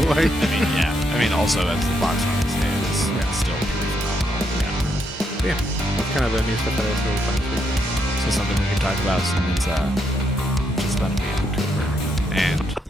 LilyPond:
<<
  \new Staff \with { instrumentName = "Lead electric guitar" } { \time 4/4 \key g \minor \tempo 4 = 151 d'4 c'8 c'8 d'2 | bes2. r4 | r1 | r1 |
r1 | r1 | r1 | r1 | }
  \new Staff \with { instrumentName = "Distorted electric guitar" } { \clef bass \time 4/4 \key g \minor <d a d'>4. <d a d'>2~ <d a d'>8 | <g, d g>4. <g, d g>2~ <g, d g>8 | <g, d g>8 <bes, f bes>8 <g, d g>4. <bes, f bes>4 <g, d g>8 | <g, d>8 r4 <bes, f bes>8 <g, d>8 <g, d g>8 <c g c'>8 <a, e a>8 |
<bes, f bes>8 <c g c'>8 <bes, f bes>4. <c g c'>4 <bes, f bes>8 | <c g c'>4 <bes, f bes>8 <g d' g'>8 <bes, f bes>4 <f c' f'>4 | <c g c'>8 <c g>8 <c g>8 <c g>8 <c g>8 <c g>8 <c g>8 <c g>8 | <g, d g>8 <g, d>8 <g, d>8 <g, d>8 <g, d>8 <g, d>8 <g, d>8 <g, d>8 | }
  \new Staff \with { instrumentName = "Picked electric bass" } { \clef bass \time 4/4 \key g \minor d,4 d,8 d,8 d,8 d8 d,8 f,,8 | g,,4 g,,8 g,,8 g,,8 g,8 g,,8 d,8 | g,,8 bes,,8 g,,4. bes,,4 g,,8 | g,,8 r4 bes,,8 g,,8 g,,8 c,8 a,,8 |
bes,,8 c,8 bes,,4. c,4 bes,,8 | c,4 bes,,8 g,8 bes,,4 f,4 | c,8 c,8 c,4 c,4 a,,4 | g,,8 g,,8 g,8 d,8 d,8 bes,,8 g,,4 | }
  \new DrumStaff \with { instrumentName = "Drums" } \drummode { \time 4/4 <hho bd>8 <hho bd>8 <hho sn>8 hho8 <hho bd>8 <hho bd>8 <hho sn>8 hho8 | <hho bd>8 <hho bd>8 <hho sn>8 hho8 <hho bd>8 <hho bd>8 sn8 tomfh8 | <cymc bd>8 <cymc bd>8 <cymc sn>8 cymc8 cymc8 <cymc bd>8 <cymc sn>8 <cymc bd>8 | <cymc bd>8 cymc8 <cymc sn>8 <cymc bd>8 <cymc bd>8 cymc8 <cymc sn>8 <cymc bd>8 |
<cymc bd>8 cymc8 <cymc sn>8 cymc8 cymc8 <cymc bd>8 <cymc sn>8 <cymc bd>8 | <cymc bd>8 cymc8 <cymc sn>8 <cymc bd>8 <cymc bd>16 sn16 cymc8 sn8 tomfh8 | <hho bd>8 bd8 <hho sn>4 hho8 bd8 <hho sn>8 bd8 | <hho bd>8 bd8 <hho sn>4 hho8 bd8 <hho sn>8 bd8 | }
>>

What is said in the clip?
Like I mean, yeah. I mean, also as the box office hit, it was Yeah. still pretty phenomenal. yeah, No. but yeah, that's kind of the new stuff that I was able to find this week. So something we could talk about, seeing it's uh just about to be October and